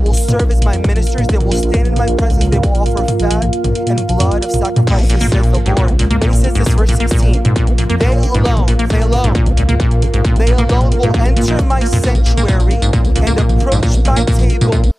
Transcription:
Already playing: F4 A#4 F5
0.06 A#1, closed hi-hat, mid tom
0.17 open hi-hat
0.28 A#2, closed hi-hat, mid tom
0.39 kick, closed hi-hat
0.51 A#1, closed hi-hat
0.62 A#1, mid tom, open hi-hat
0.73 F2, closed hi-hat
0.84 kick, closed hi-hat, mid tom
0.96 A#1, closed hi-hat
1.07 open hi-hat
1.18 A#1, closed hi-hat, mid tom
1.29 kick, closed hi-hat
1.40 A#1, closed hi-hat, mid tom
1.51 A#1, open hi-hat
1.63 A#1, closed hi-hat
1.74 kick, closed hi-hat, mid tom
1.85 A#1, closed hi-hat
1.96 mid tom, open hi-hat
2.08 A#1, closed hi-hat
2.19 kick, closed hi-hat
2.30 C#2, closed hi-hat, mid tom
2.41 C#2, open hi-hat
2.52 C#2, closed hi-hat, mid tom
2.63 kick, closed hi-hat
2.75 A#1, closed hi-hat
2.86 mid tom, open hi-hat
2.97 A#1, closed hi-hat
3.08 closed hi-hat, mid tom
3.19 A#1, closed hi-hat
3.30 A#1, open hi-hat
3.42 A#1, closed hi-hat, mid tom
3.53 closed hi-hat
3.64 A#1, closed hi-hat, mid tom
3.75 open hi-hat
3.87 A#2, closed hi-hat
3.98 closed hi-hat, mid tom
4.09 A#1, closed hi-hat
4.20 F2, mid tom, open hi-hat
4.31 A#1, closed hi-hat
4.42 closed hi-hat
4.54 A#1, closed hi-hat, mid tom
4.65 open hi-hat
4.76 A#2, closed hi-hat, mid tom
4.87 A#2, kick, closed hi-hat, crash
4.99 A#1 C#4, closed hi-hat, mid tom
5.09 A#1 A#2, open hi-hat
5.21 A#1 A#3, closed hi-hat, mid tom
5.32 A#2, kick, closed hi-hat
5.43 A#1, closed hi-hat
5.54 D#3, mid tom, open hi-hat
5.66 A#1 G#2, closed hi-hat
5.77 A#2, kick, closed hi-hat, mid tom
5.88 C#2 C#4, closed hi-hat
5.99 C#2 A#2, open hi-hat
6.10 C#2 A#3, closed hi-hat, mid tom
6.21 A#2, kick, closed hi-hat
6.33 A#1, closed hi-hat, mid tom
6.44 D#3, open hi-hat
6.55 A#1 G#2, closed hi-hat
6.66 A#2, kick, closed hi-hat, mid tom
6.78 A#1 C#4, closed hi-hat
6.89 A#1 A#2, mid tom, open hi-hat
7.00 A#1 A#3, closed hi-hat
7.11 A#2, kick, closed hi-hat
7.22 A#1, closed hi-hat, mid tom
7.33 D#3, open hi-hat
7.45 G#2 A#2, closed hi-hat, mid tom
7.56 A#2, kick, closed hi-hat
7.67 A#1 C#4, closed hi-hat
7.78 A#1 A#2, mid tom, open hi-hat
7.90 F2 A#3, closed hi-hat
8.01 A#2, kick, closed hi-hat, mid tom
8.12 A#1, closed hi-hat
8.23 D#3, open hi-hat
8.34 A#1 G#2, closed hi-hat, mid tom
8.45 A#2, kick, closed hi-hat
8.57 A#1 C#4, closed hi-hat, mid tom
8.68 A#1 A#2, open hi-hat
8.79 A#1 A#3, closed hi-hat
8.90 A#2, kick, closed hi-hat, mid tom
9.02 A#1, closed hi-hat
9.13 D#3, mid tom, open hi-hat
9.24 A#1 G#2, closed hi-hat
9.35 A#2, kick, closed hi-hat
9.46 C#2 C#4, closed hi-hat, mid tom
9.57 C#2 A#2, open hi-hat
9.69 C#2 A#3, closed hi-hat, mid tom
9.80 A#2, kick, closed hi-hat
9.91 A#1, closed hi-hat
10.02 D#3, mid tom, open hi-hat
10.14 A#1 G#2, closed hi-hat
10.25 A#2, kick, closed hi-hat, mid tom
10.36 A#1 C#4, closed hi-hat
10.47 A#1 A#2, open hi-hat
10.58 A#1 A#3, closed hi-hat, mid tom
10.69 A#2, kick, closed hi-hat
10.81 A#1, closed hi-hat, mid tom
10.92 D#3, open hi-hat
11.03 G#2 A#2, closed hi-hat
11.14 A#2, kick, closed hi-hat, mid tom
11.25 A#1 C#4, closed hi-hat
11.36 A#2, mid tom, open hi-hat
11.48 A#1 A#2, closed hi-hat
11.59 A#3, kick, closed hi-hat
11.70 A#1, closed hi-hat, mid tom
11.81 A#3, open hi-hat
11.93 F2 A#2, closed hi-hat, mid tom
12.04 A#2, kick, closed hi-hat, tambourine
12.15 A#1 C#4, closed hi-hat, mid tom, tambourine
12.26 A#1 A#2, open hi-hat
12.37 A#1 A#3, closed hi-hat, mid tom, tambourine
12.48 A#2, kick, closed hi-hat, tambourine
12.60 A#1, closed hi-hat, tambourine
12.71 D#3, mid tom, open hi-hat
12.82 A#1 G#2, closed hi-hat, tambourine
12.93 A#2, kick, closed hi-hat, mid tom, tambourine
13.04 C#2 C#4, closed hi-hat, tambourine
13.15 C#2 A#2, open hi-hat
13.27 C#2 A#3, closed hi-hat, mid tom, tambourine
13.38 A#2, kick, closed hi-hat, tambourine
13.49 A#1, closed hi-hat, mid tom, tambourine
13.60 D#3, open hi-hat
13.72 A#1 G#2, closed hi-hat, tambourine
13.83 A#2, kick, closed hi-hat, mid tom, tambourine
13.94 A#1 C#4, closed hi-hat, tambourine
14.05 A#1 A#2, mid tom, open hi-hat
14.16 A#1 A#3, closed hi-hat, tambourine
14.27 A#2, kick, closed hi-hat, tambourine
14.39 A#1, closed hi-hat, mid tom, tambourine
14.50 D#3, open hi-hat
14.61 G#2 A#2, closed hi-hat, mid tom, tambourine
14.72 A#2, kick, closed hi-hat, tambourine
14.84 A#1 C#4, closed hi-hat, tambourine

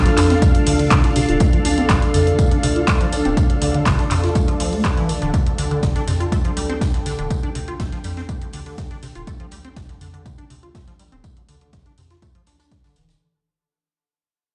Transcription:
Already playing: D4 A4 F5
0.05 F3, snare, closed hi-hat
0.17 F2 D4, clap, open hi-hat, tambourine
0.30 C4, snare, closed hi-hat
0.42 D2 D3, kick, closed hi-hat, tambourine
0.55 D2, closed hi-hat
0.66 D3, open hi-hat
0.79 D3, closed hi-hat
0.91 C3, kick, snare, clap, closed hi-hat, tambourine
1.04 D4, snare, closed hi-hat
1.16 C3, open hi-hat, tambourine
1.29 D1 F4, closed hi-hat
1.40 D2 A3, kick, closed hi-hat, tambourine
1.53 F3, closed hi-hat
1.65 D4, open hi-hat, tambourine
1.78 C4, closed hi-hat
1.89 A1 D3, kick, snare, clap, closed hi-hat, tambourine
2.02 D2, snare, closed hi-hat
2.14 F2 D3, open hi-hat, tambourine
2.27 D3, closed hi-hat
2.39 D2 C3, kick, closed hi-hat, tambourine
2.51 D4, closed hi-hat
2.63 C3, open hi-hat, tambourine
2.76 F4, closed hi-hat
2.87 A3, kick, snare, clap, closed hi-hat, tambourine
3.00 F3, snare, closed hi-hat
3.13 D4, open hi-hat, tambourine
3.25 D1 C4, closed hi-hat
3.37 D2 D3, kick, closed hi-hat, tambourine
3.50 D2, closed hi-hat
3.62 D3, open hi-hat, tambourine
3.74 D3, closed hi-hat
3.86 A1 C3, kick, snare, clap, closed hi-hat, tambourine
3.99 D4, snare, closed hi-hat
4.11 F2 C3, clap, open hi-hat, tambourine
4.24 F4, snare, closed hi-hat
4.35 D2 A3, kick, closed hi-hat, tambourine
4.48 F3, closed hi-hat
4.60 F3, open hi-hat
4.73 A3, closed hi-hat
4.85 C3, kick, snare, clap, closed hi-hat, tambourine
4.97 E3, snare, closed hi-hat
5.09 D3, open hi-hat, tambourine
5.22 D1 D3, closed hi-hat
5.34 D2 D3 G5, kick, closed hi-hat, tambourine
5.47 D2, closed hi-hat
5.58 D3, open hi-hat, tambourine
5.71 D3, closed hi-hat
5.83 A1 C3, kick, snare, closed hi-hat, tambourine
5.96 D4, snare, closed hi-hat
6.08 F2 C3, open hi-hat, tambourine
6.20 F4, closed hi-hat
6.32 D2 A3, kick, closed hi-hat, tambourine
6.44 F3, closed hi-hat
6.57 G3, open hi-hat, tambourine
6.70 C4, closed hi-hat
6.81 D3, kick, snare, closed hi-hat, tambourine
6.94 D2, snare, closed hi-hat
7.06 D3, open hi-hat, tambourine
7.19 D1 D3, closed hi-hat
7.30 D2 C3, kick, closed hi-hat, tambourine
7.43 D4, closed hi-hat
7.55 C3, open hi-hat, tambourine
7.68 F4, closed hi-hat
7.80 A1 A3, kick, snare, closed hi-hat, tambourine
7.92 F3, snare, closed hi-hat
8.04 F2 G3, open hi-hat, tambourine
8.17 C4, snare, closed hi-hat
8.29 D2 D3, kick, closed hi-hat, tambourine
8.42 D2, closed hi-hat
8.53 D3, open hi-hat
8.66 D3, closed hi-hat
8.78 C3, kick, snare, closed hi-hat, tambourine
8.90 D4, snare, closed hi-hat
9.03 C3, open hi-hat, tambourine
9.15 D1 F4, closed hi-hat
9.27 D2 A3, kick, closed hi-hat, tambourine
9.40 F3, closed hi-hat
9.51 G3, open hi-hat, tambourine
9.65 C4, closed hi-hat
9.76 A1 D3, kick, snare, closed hi-hat, tambourine
9.89 D2, snare, closed hi-hat
10.01 F2 D3, open hi-hat, tambourine
10.14 D3, closed hi-hat
10.26 D2 C3, kick, closed hi-hat, tambourine
10.38 D4, closed hi-hat
10.50 C3, open hi-hat, tambourine
10.63 F4, closed hi-hat
10.75 A3, kick, snare, closed hi-hat, tambourine
10.87 F3, snare, closed hi-hat
10.99 G3, open hi-hat, tambourine
11.12 D1 C4, closed hi-hat
11.24 D2 D3, kick, closed hi-hat, tambourine
11.37 D2, closed hi-hat
11.49 D3, open hi-hat, tambourine
11.61 D3, closed hi-hat
11.73 A1 C3, kick, snare, closed hi-hat, tambourine
11.86 D4, snare, closed hi-hat
11.98 F2 C3, open hi-hat, tambourine
12.10 F4, snare, closed hi-hat
12.22 D2 A3, kick, closed hi-hat, tambourine
12.35 F3, closed hi-hat
12.46 D4, snare, open hi-hat, tambourine
12.59 D4, snare, closed hi-hat, tambourine
12.71 D2 D3, kick, snare, closed hi-hat
12.84 D3, snare, closed hi-hat, tambourine
12.96 D1 E3, snare, open hi-hat, tambourine
13.09 D3, snare, closed hi-hat, tambourine

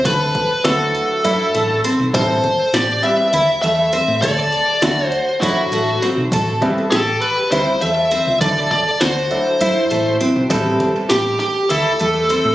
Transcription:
0.05 D2 A4 B4, kick, closed hi-hat
0.35 kick, closed hi-hat
0.64 D2 F#3 A3 D4 E4 F#4 A4, snare, closed hi-hat
0.95 closed hi-hat
1.24 F#2 F#3 A3 D4 E4, closed hi-hat
1.54 A1 A3, closed hi-hat
1.84 C4, closed hi-hat
1.99 B1
2.13 A1 G3 B3 C4 E4 A4 C5, kick, closed hi-hat
2.44 kick, closed hi-hat
2.73 A1 G4 D5, snare, closed hi-hat
3.02 G3 B3 C4 E4 E5, closed hi-hat
3.33 D2 E4, closed hi-hat
3.62 E2 A3 E5, closed hi-hat
3.93 C4, closed hi-hat
4.08 A2
4.22 D2 A4 D5, kick, closed hi-hat
4.52 closed hi-hat
4.82 D2 F#3 A3 D4 E4 F#4, snare, closed hi-hat
5.07 C5
5.12 closed hi-hat
5.41 F#2 F#3 A3 D4 E4 F#4, kick, closed hi-hat
5.72 A1 A3, closed hi-hat
6.02 C4, snare, closed hi-hat
6.17 B1
6.32 A1 A4, kick, closed hi-hat
6.61 G3 B3 C4 E4, kick, closed hi-hat
6.91 A1 G4 A4, snare, closed hi-hat
7.22 B4, closed hi-hat
7.51 D2 G3 B3 C4 E4 C5, closed hi-hat
7.81 E2 A3 E5, closed hi-hat
8.11 C4, closed hi-hat
8.27 C#2
8.41 D2 F#3 A3 D4 E4 A4 D5, kick, closed hi-hat
8.71 D5, kick, closed hi-hat
9.01 D2 F#4 C5, snare, closed hi-hat
9.30 F#3 A3 D4 E4, closed hi-hat
9.61 F#2 E4, closed hi-hat
9.90 A1 A3, closed hi-hat
10.20 C4 F#4, closed hi-hat
10.36 B1
10.50 A1 G3 B3 C4 E4 G4 A4, kick, closed hi-hat
10.80 kick, snare, closed hi-hat
11.09 A1 G4, snare, closed hi-hat
11.39 G4, snare, closed hi-hat
11.69 D2 E4 A4, closed hi-hat
11.99 E2 A3, closed hi-hat
12.29 C4, closed hi-hat
12.45 A2

